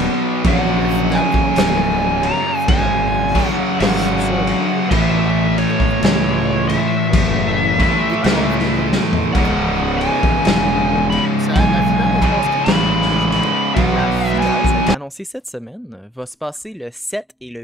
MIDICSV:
0, 0, Header, 1, 5, 480
1, 0, Start_track
1, 0, Key_signature, 4, "minor"
1, 0, Tempo, 1113173
1, 195, Time_signature, 4, 2, 24, 8
1, 3074, Tempo, 1104972
1, 6469, End_track
2, 0, Start_track
2, 0, Title_t, "Lead electric guitar"
2, 0, Program_c, 0, 29
2, 205, Note_on_c, 0, 78, 122
2, 494, Note_off_c, 0, 78, 0
2, 496, Note_on_c, 0, 80, 90
2, 971, Note_on_c, 0, 82, 99
2, 985, Note_off_c, 0, 80, 0
2, 1148, Note_off_c, 0, 82, 0
2, 1158, Note_on_c, 0, 80, 107
2, 1499, Note_off_c, 0, 80, 0
2, 1499, Note_on_c, 0, 78, 107
2, 1637, Note_off_c, 0, 78, 0
2, 1639, Note_on_c, 0, 78, 105
2, 2101, Note_off_c, 0, 78, 0
2, 2115, Note_on_c, 0, 76, 102
2, 2406, Note_off_c, 0, 76, 0
2, 2408, Note_on_c, 0, 73, 82
2, 2881, Note_off_c, 0, 73, 0
2, 2883, Note_on_c, 0, 76, 73
2, 3828, Note_off_c, 0, 76, 0
2, 4031, Note_on_c, 0, 78, 111
2, 4312, Note_off_c, 0, 78, 0
2, 4314, Note_on_c, 0, 80, 91
2, 4783, Note_off_c, 0, 80, 0
2, 4799, Note_on_c, 0, 83, 106
2, 4852, Note_off_c, 0, 83, 0
2, 4990, Note_on_c, 0, 80, 102
2, 5469, Note_on_c, 0, 83, 113
2, 5489, Note_off_c, 0, 80, 0
2, 5935, Note_off_c, 0, 83, 0
2, 5946, Note_on_c, 0, 78, 115
2, 6228, Note_off_c, 0, 78, 0
2, 6230, Note_on_c, 0, 80, 97
2, 6469, Note_off_c, 0, 80, 0
2, 6469, End_track
3, 0, Start_track
3, 0, Title_t, "Distorted electric guitar"
3, 0, Program_c, 1, 30
3, 0, Note_on_c, 1, 47, 73
3, 0, Note_on_c, 1, 54, 79
3, 0, Note_on_c, 1, 59, 89
3, 183, Note_off_c, 1, 47, 0
3, 187, Note_off_c, 1, 54, 0
3, 189, Note_off_c, 1, 59, 0
3, 197, Note_on_c, 1, 42, 107
3, 204, Note_on_c, 1, 49, 97
3, 210, Note_on_c, 1, 54, 112
3, 1430, Note_off_c, 1, 42, 0
3, 1433, Note_off_c, 1, 49, 0
3, 1436, Note_off_c, 1, 54, 0
3, 1443, Note_on_c, 1, 54, 92
3, 1452, Note_on_c, 1, 49, 81
3, 1457, Note_on_c, 1, 42, 80
3, 1626, Note_off_c, 1, 54, 0
3, 1627, Note_off_c, 1, 42, 0
3, 1630, Note_off_c, 1, 49, 0
3, 1632, Note_on_c, 1, 42, 86
3, 1641, Note_on_c, 1, 49, 86
3, 1646, Note_on_c, 1, 54, 89
3, 2104, Note_off_c, 1, 42, 0
3, 2108, Note_off_c, 1, 49, 0
3, 2111, Note_off_c, 1, 54, 0
3, 2119, Note_on_c, 1, 45, 94
3, 2125, Note_on_c, 1, 52, 109
3, 2131, Note_on_c, 1, 57, 107
3, 3348, Note_off_c, 1, 45, 0
3, 3351, Note_off_c, 1, 52, 0
3, 3354, Note_off_c, 1, 57, 0
3, 3365, Note_on_c, 1, 57, 92
3, 3371, Note_on_c, 1, 52, 96
3, 3376, Note_on_c, 1, 45, 73
3, 3546, Note_off_c, 1, 57, 0
3, 3549, Note_off_c, 1, 52, 0
3, 3552, Note_off_c, 1, 45, 0
3, 3557, Note_on_c, 1, 45, 86
3, 3563, Note_on_c, 1, 52, 78
3, 3569, Note_on_c, 1, 57, 85
3, 4027, Note_off_c, 1, 45, 0
3, 4030, Note_off_c, 1, 52, 0
3, 4033, Note_off_c, 1, 57, 0
3, 4034, Note_on_c, 1, 37, 103
3, 4041, Note_on_c, 1, 44, 97
3, 4047, Note_on_c, 1, 49, 114
3, 5267, Note_off_c, 1, 37, 0
3, 5270, Note_off_c, 1, 44, 0
3, 5273, Note_off_c, 1, 49, 0
3, 5284, Note_on_c, 1, 49, 96
3, 5290, Note_on_c, 1, 44, 89
3, 5296, Note_on_c, 1, 37, 76
3, 5466, Note_off_c, 1, 49, 0
3, 5468, Note_off_c, 1, 37, 0
3, 5469, Note_off_c, 1, 44, 0
3, 5473, Note_on_c, 1, 37, 78
3, 5480, Note_on_c, 1, 44, 81
3, 5487, Note_on_c, 1, 49, 90
3, 5943, Note_off_c, 1, 37, 0
3, 5947, Note_off_c, 1, 44, 0
3, 5950, Note_off_c, 1, 49, 0
3, 5954, Note_on_c, 1, 47, 108
3, 5960, Note_on_c, 1, 54, 94
3, 5965, Note_on_c, 1, 59, 104
3, 6469, Note_off_c, 1, 47, 0
3, 6469, Note_off_c, 1, 54, 0
3, 6469, Note_off_c, 1, 59, 0
3, 6469, End_track
4, 0, Start_track
4, 0, Title_t, "Fingered electric bass"
4, 0, Program_c, 2, 33
4, 193, Note_on_c, 2, 34, 105
4, 509, Note_off_c, 2, 34, 0
4, 677, Note_on_c, 2, 25, 82
4, 992, Note_off_c, 2, 25, 0
4, 1158, Note_on_c, 2, 32, 81
4, 1472, Note_off_c, 2, 32, 0
4, 1640, Note_on_c, 2, 32, 91
4, 1954, Note_off_c, 2, 32, 0
4, 2118, Note_on_c, 2, 33, 92
4, 2432, Note_off_c, 2, 33, 0
4, 2597, Note_on_c, 2, 37, 88
4, 2911, Note_off_c, 2, 37, 0
4, 3077, Note_on_c, 2, 30, 81
4, 3392, Note_off_c, 2, 30, 0
4, 3558, Note_on_c, 2, 37, 81
4, 3873, Note_off_c, 2, 37, 0
4, 4039, Note_on_c, 2, 25, 96
4, 4353, Note_off_c, 2, 25, 0
4, 4519, Note_on_c, 2, 28, 76
4, 4833, Note_off_c, 2, 28, 0
4, 5000, Note_on_c, 2, 35, 85
4, 5313, Note_off_c, 2, 35, 0
4, 5480, Note_on_c, 2, 33, 97
4, 5793, Note_off_c, 2, 33, 0
4, 5958, Note_on_c, 2, 35, 103
4, 6271, Note_off_c, 2, 35, 0
4, 6438, Note_on_c, 2, 27, 95
4, 6469, Note_off_c, 2, 27, 0
4, 6469, End_track
5, 0, Start_track
5, 0, Title_t, "Drums"
5, 0, Note_on_c, 9, 49, 62
5, 43, Note_off_c, 9, 49, 0
5, 191, Note_on_c, 9, 49, 84
5, 193, Note_on_c, 9, 36, 107
5, 234, Note_off_c, 9, 49, 0
5, 236, Note_off_c, 9, 36, 0
5, 481, Note_on_c, 9, 49, 53
5, 524, Note_off_c, 9, 49, 0
5, 578, Note_on_c, 9, 36, 91
5, 621, Note_off_c, 9, 36, 0
5, 673, Note_on_c, 9, 49, 72
5, 683, Note_on_c, 9, 38, 115
5, 716, Note_off_c, 9, 49, 0
5, 726, Note_off_c, 9, 38, 0
5, 962, Note_on_c, 9, 49, 66
5, 1005, Note_off_c, 9, 49, 0
5, 1156, Note_on_c, 9, 49, 81
5, 1157, Note_on_c, 9, 36, 125
5, 1199, Note_off_c, 9, 49, 0
5, 1200, Note_off_c, 9, 36, 0
5, 1445, Note_on_c, 9, 36, 81
5, 1445, Note_on_c, 9, 49, 61
5, 1454, Note_on_c, 9, 38, 34
5, 1488, Note_off_c, 9, 36, 0
5, 1488, Note_off_c, 9, 49, 0
5, 1497, Note_off_c, 9, 38, 0
5, 1639, Note_on_c, 9, 49, 70
5, 1649, Note_on_c, 9, 38, 108
5, 1682, Note_off_c, 9, 49, 0
5, 1692, Note_off_c, 9, 38, 0
5, 1928, Note_on_c, 9, 49, 68
5, 1971, Note_off_c, 9, 49, 0
5, 2118, Note_on_c, 9, 36, 100
5, 2119, Note_on_c, 9, 49, 86
5, 2161, Note_off_c, 9, 36, 0
5, 2162, Note_off_c, 9, 49, 0
5, 2405, Note_on_c, 9, 49, 65
5, 2448, Note_off_c, 9, 49, 0
5, 2501, Note_on_c, 9, 36, 92
5, 2544, Note_off_c, 9, 36, 0
5, 2598, Note_on_c, 9, 49, 82
5, 2607, Note_on_c, 9, 38, 107
5, 2641, Note_off_c, 9, 49, 0
5, 2651, Note_off_c, 9, 38, 0
5, 2887, Note_on_c, 9, 49, 78
5, 2930, Note_off_c, 9, 49, 0
5, 3075, Note_on_c, 9, 49, 92
5, 3076, Note_on_c, 9, 36, 118
5, 3119, Note_off_c, 9, 36, 0
5, 3119, Note_off_c, 9, 49, 0
5, 3364, Note_on_c, 9, 36, 87
5, 3364, Note_on_c, 9, 49, 59
5, 3373, Note_on_c, 9, 38, 33
5, 3407, Note_off_c, 9, 36, 0
5, 3407, Note_off_c, 9, 49, 0
5, 3417, Note_off_c, 9, 38, 0
5, 3557, Note_on_c, 9, 49, 77
5, 3567, Note_on_c, 9, 38, 95
5, 3601, Note_off_c, 9, 49, 0
5, 3610, Note_off_c, 9, 38, 0
5, 3710, Note_on_c, 9, 38, 37
5, 3754, Note_off_c, 9, 38, 0
5, 3854, Note_on_c, 9, 38, 68
5, 3897, Note_off_c, 9, 38, 0
5, 3943, Note_on_c, 9, 43, 87
5, 3986, Note_off_c, 9, 43, 0
5, 4038, Note_on_c, 9, 36, 106
5, 4038, Note_on_c, 9, 49, 80
5, 4082, Note_off_c, 9, 36, 0
5, 4082, Note_off_c, 9, 49, 0
5, 4325, Note_on_c, 9, 49, 54
5, 4369, Note_off_c, 9, 49, 0
5, 4422, Note_on_c, 9, 36, 97
5, 4465, Note_off_c, 9, 36, 0
5, 4516, Note_on_c, 9, 49, 81
5, 4526, Note_on_c, 9, 38, 109
5, 4560, Note_off_c, 9, 49, 0
5, 4569, Note_off_c, 9, 38, 0
5, 4808, Note_on_c, 9, 49, 62
5, 4852, Note_off_c, 9, 49, 0
5, 4997, Note_on_c, 9, 49, 74
5, 4998, Note_on_c, 9, 36, 110
5, 5040, Note_off_c, 9, 49, 0
5, 5041, Note_off_c, 9, 36, 0
5, 5285, Note_on_c, 9, 36, 81
5, 5286, Note_on_c, 9, 49, 62
5, 5329, Note_off_c, 9, 36, 0
5, 5329, Note_off_c, 9, 49, 0
5, 5477, Note_on_c, 9, 49, 71
5, 5486, Note_on_c, 9, 38, 98
5, 5520, Note_off_c, 9, 49, 0
5, 5530, Note_off_c, 9, 38, 0
5, 5632, Note_on_c, 9, 38, 33
5, 5676, Note_off_c, 9, 38, 0
5, 5764, Note_on_c, 9, 49, 61
5, 5808, Note_off_c, 9, 49, 0
5, 5956, Note_on_c, 9, 49, 73
5, 5957, Note_on_c, 9, 36, 105
5, 6000, Note_off_c, 9, 36, 0
5, 6000, Note_off_c, 9, 49, 0
5, 6241, Note_on_c, 9, 49, 61
5, 6285, Note_off_c, 9, 49, 0
5, 6339, Note_on_c, 9, 36, 90
5, 6382, Note_off_c, 9, 36, 0
5, 6434, Note_on_c, 9, 49, 84
5, 6444, Note_on_c, 9, 38, 97
5, 6469, Note_off_c, 9, 38, 0
5, 6469, Note_off_c, 9, 49, 0
5, 6469, End_track
0, 0, End_of_file